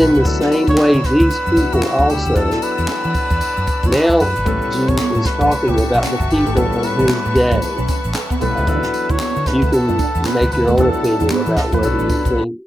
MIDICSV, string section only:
0, 0, Header, 1, 2, 480
1, 0, Start_track
1, 0, Tempo, 526316
1, 229, Time_signature, 4, 2, 24, 8
1, 11349, End_track
2, 0, Start_track
2, 0, Title_t, "String section"
2, 0, Program_c, 0, 48
2, 0, Note_on_c, 0, 69, 89
2, 0, Note_on_c, 0, 81, 79
2, 0, Note_on_c, 0, 83, 82
2, 0, Note_on_c, 0, 85, 99
2, 193, Note_off_c, 0, 69, 0
2, 193, Note_off_c, 0, 81, 0
2, 194, Note_off_c, 0, 85, 0
2, 229, Note_on_c, 0, 62, 86
2, 231, Note_on_c, 0, 78, 79
2, 231, Note_on_c, 0, 88, 95
2, 2113, Note_off_c, 0, 83, 0
2, 2130, Note_off_c, 0, 62, 0
2, 2147, Note_on_c, 0, 81, 82
2, 2149, Note_on_c, 0, 74, 86
2, 4034, Note_off_c, 0, 78, 0
2, 4034, Note_off_c, 0, 88, 0
2, 4049, Note_off_c, 0, 81, 0
2, 4050, Note_off_c, 0, 74, 0
2, 4071, Note_on_c, 0, 71, 93
2, 4071, Note_on_c, 0, 76, 80
2, 4071, Note_on_c, 0, 81, 86
2, 4072, Note_on_c, 0, 85, 97
2, 7873, Note_off_c, 0, 76, 0
2, 7874, Note_off_c, 0, 81, 0
2, 7874, Note_off_c, 0, 85, 0
2, 7909, Note_on_c, 0, 76, 79
2, 7909, Note_on_c, 0, 78, 84
2, 7910, Note_on_c, 0, 81, 100
2, 9794, Note_off_c, 0, 71, 0
2, 9810, Note_off_c, 0, 76, 0
2, 9828, Note_on_c, 0, 69, 92
2, 9829, Note_on_c, 0, 76, 72
2, 10761, Note_off_c, 0, 78, 0
2, 10780, Note_off_c, 0, 76, 0
2, 10788, Note_on_c, 0, 73, 70
2, 10788, Note_on_c, 0, 83, 77
2, 11349, Note_off_c, 0, 69, 0
2, 11349, Note_off_c, 0, 73, 0
2, 11349, Note_off_c, 0, 81, 0
2, 11349, Note_off_c, 0, 83, 0
2, 11349, End_track
0, 0, End_of_file